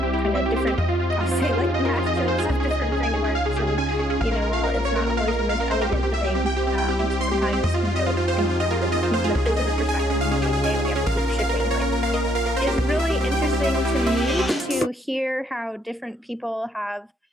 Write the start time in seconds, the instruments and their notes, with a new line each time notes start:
Already playing: analog synth bass C2, analog synth pad G3 C4 E4
0.03 synth pluck C4, supersaw synth G4
0.13 synth pluck E4, supersaw synth G4
0.24 supersaw synth G4
0.35 synth pluck C4, supersaw synth E5
0.46 synth pluck G4, supersaw synth G4
0.56 supersaw synth G4, synth pluck C5
0.67 synth pluck C4, supersaw synth G4
0.78 analog synth bass F2, analog synth pad F3 D#4 G4 G#4, synth pluck F4, supersaw synth D#5
0.89 synth pluck F4, supersaw synth F4
0.99 supersaw synth F4
1.10 supersaw synth D#5
1.21 synth pluck F4, supersaw synth F4
1.31 supersaw synth F4, synth pluck C5
1.42 supersaw synth C5, synth pluck F5
1.53 supersaw synth F4, synth pluck F4
1.63 supersaw synth F4
1.74 synth pluck F4, supersaw synth D#5
1.85 supersaw synth F4, synth pluck A#4
1.96 supersaw synth F4
2.06 synth pluck F4, supersaw synth D#5
2.17 supersaw synth F4, synth pluck C5
2.28 supersaw synth C5, synth pluck F5
2.38 synth pluck F4, supersaw synth G#4
2.49 analog synth bass C#2, analog synth pad C#3 C#4 F4, synth pluck C#4, supersaw synth G#4
2.60 synth pluck C#4, supersaw synth G#4
2.71 supersaw synth D#5
2.81 supersaw synth G#4
2.92 synth pluck C#4, supersaw synth G#4
3.03 synth pluck G#4, supersaw synth G#5
3.14 supersaw synth G#4, synth pluck C#5
3.24 synth pluck C#4, supersaw synth G#4
3.35 supersaw synth F5
3.46 synth pluck C#4, supersaw synth G#4
3.56 synth pluck G4, supersaw synth G#4
3.67 supersaw synth G#4
3.78 synth pluck C#4, supersaw synth G#5
3.89 supersaw synth G#4, synth pluck G#4
3.99 supersaw synth G#4, synth pluck C#5
4.10 synth pluck C#4, supersaw synth G#4
4.21 analog synth bass A#1, analog synth pad A#3, synth pluck A#4, supersaw synth F5
4.31 synth pluck A#4, supersaw synth A#4
4.42 supersaw synth A#4
4.53 supersaw synth F5
4.64 synth pluck A#4, supersaw synth A#4
4.74 supersaw synth A#4, synth pluck F5
4.85 supersaw synth C#5, synth pluck A#5
4.96 synth pluck A#4, supersaw synth A#4
5.06 supersaw synth A#4
5.17 synth pluck A#4, supersaw synth F5
5.28 supersaw synth A#4, synth pluck D#5
5.39 supersaw synth A#4
5.49 synth pluck A#4, supersaw synth F5
5.60 supersaw synth A#4, synth pluck F5
5.71 supersaw synth C5, synth pluck A#5
5.81 supersaw synth G4, synth pluck A#4
5.92 analog synth bass C2, analog synth pad G3 C4 E4, synth pluck C4, supersaw synth G4
6.03 synth pluck C4, supersaw synth G4
6.13 supersaw synth E5
6.24 supersaw synth G4
6.35 synth pluck C4, supersaw synth G4
6.46 synth pluck G4, supersaw synth G5
6.56 supersaw synth G4, synth pluck C5
6.67 synth pluck C4, supersaw synth G4
6.78 supersaw synth G5
6.88 synth pluck C4, supersaw synth G4
6.99 synth pluck E4, supersaw synth G4
7.10 supersaw synth G4
7.21 synth pluck C4, supersaw synth C6
7.31 supersaw synth G4, synth pluck G4
7.42 supersaw synth G4, synth pluck C5
7.53 synth pluck C4, supersaw synth G4
7.63 analog synth bass F2, analog synth pad F3 D#4 G4 G#4, synth pluck F4, supersaw synth D#5
7.74 supersaw synth F4, synth pluck F4
7.85 supersaw synth F4
7.96 supersaw synth D#5
8.06 synth pluck F4, supersaw synth F4
8.17 supersaw synth F4, synth pluck C5
8.28 supersaw synth C5, synth pluck F5
8.38 synth pluck F4, supersaw synth F4
8.49 supersaw synth F4
8.60 synth pluck F4, supersaw synth D#5
8.71 supersaw synth F4, synth pluck A#4
8.81 supersaw synth F4
8.92 synth pluck F4, supersaw synth D#5
9.03 supersaw synth F4, synth pluck C5
9.13 supersaw synth C5, synth pluck F5
9.24 synth pluck F4, supersaw synth G#4
9.35 analog synth bass C#2, analog synth pad C#3 C#4 F4, synth pluck C#4, supersaw synth G#4
9.46 synth pluck C#4, supersaw synth G#4
9.56 supersaw synth D#5
9.67 supersaw synth G#4
9.78 synth pluck C#4, supersaw synth G#4
9.89 synth pluck G#4, supersaw synth G#5
9.99 supersaw synth G#4, synth pluck C#5
10.10 synth pluck C#4, supersaw synth G#4
10.21 supersaw synth F5
10.31 synth pluck C#4, supersaw synth G#4
10.42 synth pluck G4, supersaw synth G#4
10.53 supersaw synth G#4
10.63 synth pluck C#4, supersaw synth G#5
10.74 supersaw synth G#4, synth pluck G#4
10.85 supersaw synth G#4, synth pluck C#5
10.96 synth pluck C#4, supersaw synth G#4
11.06 analog synth bass A#1, analog synth pad A#3 C#4, synth pluck A#4, supersaw synth F5
11.17 synth pluck A#4, supersaw synth A#4
11.28 supersaw synth A#4
11.38 supersaw synth F5
11.49 supersaw synth A#4, synth pluck A#4
11.60 supersaw synth A#4, synth pluck F5
11.71 supersaw synth C#5, synth pluck A#5
11.81 supersaw synth A#4, synth pluck A#4
11.92 supersaw synth A#4
12.03 synth pluck A#4, supersaw synth F5
12.14 supersaw synth A#4, synth pluck D#5
12.24 supersaw synth A#4
12.35 synth pluck A#4, supersaw synth F5
12.46 supersaw synth A#4, synth pluck F5
12.56 supersaw synth C5, synth pluck A#5
12.67 supersaw synth G4, synth pluck A#4
12.78 analog synth bass C2, analog synth pad G3 C4 E4, synth pluck C4, supersaw synth G4
12.89 synth pluck C4, supersaw synth G4
12.99 supersaw synth E5
13.10 supersaw synth G4
13.21 synth pluck C4, supersaw synth G4
13.31 synth pluck G4, supersaw synth G5
13.42 supersaw synth G4, synth pluck C5
13.53 synth pluck C4, supersaw synth G4
13.64 supersaw synth E5, reverse cymbal
13.74 synth pluck C4, supersaw synth G4
13.85 synth pluck E4, supersaw synth G4
13.96 supersaw synth G4
14.06 synth pluck C4, supersaw synth E5
14.17 synth pluck G4, supersaw synth G4
14.28 supersaw synth G4, synth pluck C5
14.38 synth pluck C4, supersaw synth G4
14.49 analog synth pad F2 F3 D#4 G4 G#4, synth pluck F4, supersaw synth C5 D#5, kick, snare, closed hi-hat, riser
14.60 supersaw synth F4, synth pluck F4, closed hi-hat
14.71 supersaw synth F4, open hi-hat
14.81 supersaw synth C5 D#5, closed hi-hat, percussion blips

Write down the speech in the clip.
kind of different, I'll say like mashups of different frameworks. And, you know, while it's not always the most elegant thing, um, sometimes, you know, in the, in the business perspective in the day to day when you have to keep shipping, like it's really interesting to me to hear how different people have